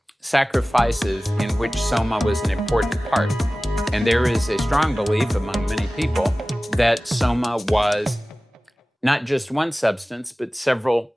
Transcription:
0.54 ambient pad G#4, kick, percussion blips, shaker
0.78 analog synth bass G#1, synth arpeggio sound G#3, closed hi-hat, mid tom
0.84 ambient pad D#5 B5
0.92 shaker
1.02 synth arpeggio sound A#3, finger snap, kick, shaker
1.25 analog synth bass G#2, closed hi-hat
1.40 synth arpeggio sound G#3, mid tom, percussion blips, shaker
1.49 kick, shaker
1.63 synth arpeggio sound A#3
1.73 analog synth bass G#1, closed hi-hat
1.87 shaker
1.97 synth arpeggio sound G#3, finger snap, kick, shaker
2.21 analog synth bass D#2, synth arpeggio sound A#3, closed hi-hat, mid tom, percussion blips
2.35 shaker
2.45 kick, shaker
2.59 synth arpeggio sound G#3
2.68 analog synth bass G#1, closed hi-hat, mid tom
2.82 synth arpeggio sound A#3, shaker
2.92 finger snap, kick, shaker
3.06 percussion blips
3.16 analog synth bass G#2, synth arpeggio sound G#3, closed hi-hat
3.30 mid tom, shaker
3.40 synth arpeggio sound A#3, kick, shaker
3.64 analog synth bass G#1, closed hi-hat
3.78 synth arpeggio sound G#3, shaker
3.87 finger snap, kick, percussion blips, shaker
4.01 synth arpeggio sound A#3
4.11 analog synth bass D#2, closed hi-hat
4.25 mid tom, shaker
4.35 synth arpeggio sound G#3, kick, shaker
4.59 analog synth bass G#1, synth arpeggio sound A#3, closed hi-hat, mid tom
4.73 percussion blips, shaker
4.83 finger snap, kick, shaker
4.97 synth arpeggio sound G#3
5.06 analog synth bass G#2, closed hi-hat
5.20 synth arpeggio sound A#3, mid tom, shaker
5.30 kick, shaker
5.54 analog synth bass G#1, synth arpeggio sound G#3, closed hi-hat, percussion blips
5.68 shaker
5.78 synth arpeggio sound A#3, finger snap, kick, shaker
6.02 analog synth bass D#2, closed hi-hat, mid tom
6.16 synth arpeggio sound G#3, shaker
6.25 kick, shaker
6.40 percussion blips
6.49 closed hi-hat, mid tom
6.63 shaker
6.73 finger snap, kick, shaker
6.97 closed hi-hat
7.11 mid tom, shaker
7.21 kick, percussion blips, shaker
7.44 closed hi-hat
7.59 shaker
7.68 finger snap, kick, shaker
7.82 shaker
7.92 closed hi-hat
8.06 mid tom, percussion blips, shaker

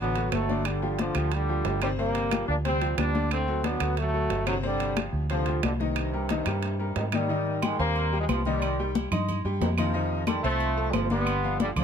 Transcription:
Already playing: fingered electric bass A1
0.00 grand piano D3 D4 D5, trombone section F#3 B3, high conga
0.16 grand piano F#3 F#4 A4, high conga, high timbale
0.32 fingered electric bass G1, trombone section F#3 A3, high conga, high timbale, low timbale, claves
0.49 grand piano D3 D4 D5, high conga
0.65 trombone section D3 G3, high conga, high timbale, claves
0.82 grand piano F3 F4 G4, high conga
0.99 grand piano D3 D4 D5, trombone section D3 F3, high conga, high timbale, low timbale
1.15 fingered electric bass D2, grand piano F3 F4 G4, high conga, high timbale, claves
1.32 trombone section D3 G3, high conga, high timbale
1.49 grand piano F3 F4 G4, high conga
1.65 fingered electric bass G1, high conga, high timbale, low timbale
1.82 grand piano C3 C4 C5, trombone section D#3 G3, high timbale, claves
1.98 grand piano C3 C4 C5, trombone section G3 A#3, high conga
2.15 high conga, high timbale
2.31 grand piano F3 F4 G4, high conga, high timbale, low timbale, claves
2.48 fingered electric bass D2, trombone section A#3 D4
2.65 grand piano C3 C4 C5, trombone section G3 C4, high conga, high timbale
2.81 grand piano F3 F4 G4, high conga, high timbale
2.97 fingered electric bass D2, trombone section G3 D4, high conga, high timbale, low timbale, claves
3.15 grand piano D3 D4 D5, high conga
3.31 trombone section A3 C4, high conga, high timbale, claves
3.48 grand piano F#3 F#4 A4, high conga
3.64 grand piano D3 D4 D5, trombone section F#3 B3, high conga, high timbale, low timbale
3.80 fingered electric bass D2, grand piano F#3 F#4 A4, high conga, high timbale, claves
3.97 trombone section F#3 A3, high conga, high timbale
4.14 grand piano F#3 F#4 A4, high conga
4.30 fingered electric bass G1, high conga, high timbale, low timbale
4.46 grand piano C3 C4 C5, trombone section D3 F#3, high timbale, claves
4.63 grand piano C3 C4 C5, trombone section D3 G3, high conga
4.80 high conga, high timbale
4.96 grand piano F3 F4 G4, high conga, high timbale, low timbale, claves
5.13 fingered electric bass D2
5.30 grand piano C3 C4 C5, trombone section D3 F3, high conga, high timbale
5.46 grand piano F3 F4 G4, high conga, high timbale
5.63 fingered electric bass C2, trombone section G2 D3, high conga, high timbale, low timbale, claves
5.80 trombone section G2 C3, grand piano D#3 D#4 D#5, high conga
5.96 high conga, high timbale, claves
6.13 grand piano G3 G4 A#4, high conga
6.29 grand piano D#3 D#4 D#5, high conga, high timbale, low timbale
6.46 fingered electric bass G2, grand piano G3 G4 A#4, high conga, high timbale, claves
6.63 high conga, high timbale
6.79 grand piano G3 G4 A#4, high conga
6.96 fingered electric bass G#2, trombone section C3 D#3, high conga, high timbale, low timbale
7.12 grand piano D#3 D#4 D#5, trombone section D#3 G3, high conga, high timbale, claves
7.29 grand piano D#3 D#4 D#5, high conga
7.46 high conga
7.62 trombone section D#3 G#3, grand piano G3 G4 G5, high conga, low timbale, low agogo, claves
7.79 fingered electric bass D#2, trombone section G3 A#3, grand piano C4 C5 G#5, high conga
7.95 high conga, low agogo
8.12 grand piano G3 G4 G5, high conga
8.19 trombone section F3 G#3
8.28 fingered electric bass C2, trombone section C3 F3, high conga, low timbale, low agogo, claves
8.45 trombone section D#3 G3, grand piano D#3 D#4 D#5, high conga
8.62 high conga, low agogo, claves
8.79 grand piano G3 G4 G5, high conga
8.95 high conga, low timbale, low agogo
9.11 fingered electric bass G2, grand piano D#4 D#5 D#6, high conga, low conga, low agogo, claves
9.29 high conga, low conga, low agogo
9.44 fingered electric bass G2, grand piano G3 G4 G5, high conga
9.60 fingered electric bass F2, trombone section C3 D#3, high conga, low timbale, low agogo
9.77 trombone section C3 F3, grand piano D#3 D#4 D#5, high conga, low agogo, claves
9.94 grand piano D#3 D#4 D#5, high conga
10.11 high conga
10.27 trombone section D#3 G3, grand piano A3 A4 A5, high conga, low timbale, low agogo, claves
10.43 fingered electric bass C2, trombone section F3 A3, grand piano C4 C5 C6, high conga
10.60 high conga, low agogo
10.77 grand piano A3 A4 A5, high conga
10.93 fingered electric bass G1, trombone section C3 F3, high conga, low timbale, low agogo, claves
11.10 grand piano D3 D4 D5, trombone section G3 B3, high conga
11.27 low agogo, claves
11.43 grand piano F3 F4 F5, high conga
11.60 trombone section D3 G3, high conga, low timbale, low agogo
11.76 fingered electric bass D2, trombone section D3 F3, grand piano D4 D5 D6, high conga, low conga, low agogo, claves

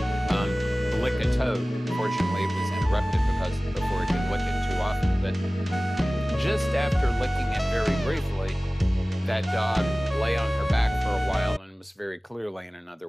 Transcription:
Already playing: tonewheel organ G#3 A3 D#4 C#5
0.00 fingered electric bass B1, harmonica F#5
0.28 fingered electric bass B1, snare, ride
0.33 harmonica B4
0.60 ride
0.92 ride
1.23 fingered electric bass B2, kick, ride
1.55 ride
1.87 snare, ride
1.92 harmonica B5
2.18 fingered electric bass F#2, snare, ride
2.50 ride
2.82 kick, ride
2.87 harmonica A5
3.13 fingered electric bass F#1, tonewheel organ G#3 A#3 E4 D#5, kick, ride
3.17 harmonica A5
3.45 ride
3.76 fingered electric bass F#1, ride
3.82 harmonica A5
4.08 fingered electric bass F#1, snare, ride
4.14 harmonica F#5
4.40 ride
4.71 ride
5.03 fingered electric bass F#2, kick, ride
5.35 ride
5.66 snare, ride
5.72 harmonica F#5
5.97 fingered electric bass C#2, snare, ride
6.02 harmonica D#5
6.29 ride
6.35 harmonica C#5
6.60 ride
6.91 fingered electric bass F#1, tonewheel organ E4 G#4 A#4 C#5, kick, ride
6.97 harmonica F#5
7.23 ride
7.55 fingered electric bass F#1, ride
7.59 harmonica E5
7.86 fingered electric bass F#1, snare, ride
8.17 ride
8.48 ride
8.80 fingered electric bass F#2, kick, ride
9.12 ride
9.43 ride
9.48 harmonica F#5
9.75 fingered electric bass C#2, harmonica D#5, snare, ride
10.06 ride
10.11 harmonica C#5
10.38 ride
10.69 fingered electric bass B1, tonewheel organ A3 D#4 G#4 C#5, kick, ride
10.74 harmonica F#5
11.01 ride
11.33 fingered electric bass B1, harmonica D#5, ride

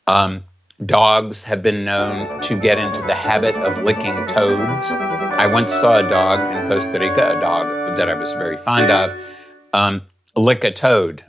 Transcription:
1.97 bassoon D2, french horn D4, clarinet F#4, oboe F#5, flute F#5
2.08 bassoon D2, french horn A3, oboe D5
2.17 bassoon D2, french horn F#3, oboe A4, clarinet A4, flute A5
2.29 bassoon D2, french horn A3, oboe D5
2.38 bassoon D2, french horn D4, clarinet D5, oboe F#5, flute D6
2.50 bassoon D2, french horn A3, oboe D5
2.60 bassoon D2, french horn F#3, oboe A4
2.70 bassoon D2, french horn A3, clarinet C#5, oboe D5, flute C#6
2.81 bassoon D2, french horn D4, oboe F#5
2.91 bassoon D2, french horn A3, oboe D5
3.02 bassoon D2, french horn F#3, oboe A4, clarinet B4, flute B5
3.23 bassoon D2, french horn D4, clarinet A4, oboe F#5, flute A5
3.34 bassoon D2, french horn A3, oboe D5
3.43 bassoon D2, french horn F#3, clarinet A4, oboe A4, flute A5
3.54 bassoon D2, french horn A3, oboe D5
3.64 bassoon F#2, french horn D4, clarinet B4, oboe F#5, flute B5
3.75 bassoon F#2, french horn A3, oboe D5
3.86 bassoon F#2, french horn F#3, oboe A4, clarinet A4, flute A5
3.95 bassoon F#2, french horn A3, oboe D5
4.06 bassoon F#2, french horn D4, clarinet B4, oboe F#5, flute B5
4.16 bassoon F#2, french horn A3, oboe D5
4.27 bassoon F#2, french horn F#3, oboe A4, clarinet A4, flute A5
4.37 bassoon F#2, french horn A3, oboe D5
4.48 bassoon E2, french horn B3, clarinet G4, oboe G5, flute G5
4.58 bassoon E2, french horn G3, oboe E5
4.68 bassoon E2, french horn E3, oboe B4
4.89 bassoon E2, french horn B3, oboe G5
4.99 bassoon E2, french horn G3, oboe E5
5.09 bassoon E2, french horn E3, oboe B4
5.19 bassoon E2, french horn G3, oboe E5
5.29 bassoon F#2, french horn D4, clarinet D5, oboe F#5, flute D6
5.51 clarinet D5, flute D6
5.72 clarinet E5, flute E6
5.92 clarinet D5, flute D6
6.12 bassoon G2, french horn D4, clarinet C#5, oboe E5, flute C#6
6.33 clarinet B4, oboe F#5, flute B5
6.54 bassoon A2, french horn C#4, clarinet A4, oboe G5, flute A5
6.75 clarinet C#5, flute C#6
6.98 bassoon D3, french horn D4, clarinet C#5, oboe F#5, flute C#6
7.41 french horn D4, clarinet D5, oboe F#5, flute D6
8.76 bassoon D3, french horn D4, oboe F#4, flute F#4, clarinet D5

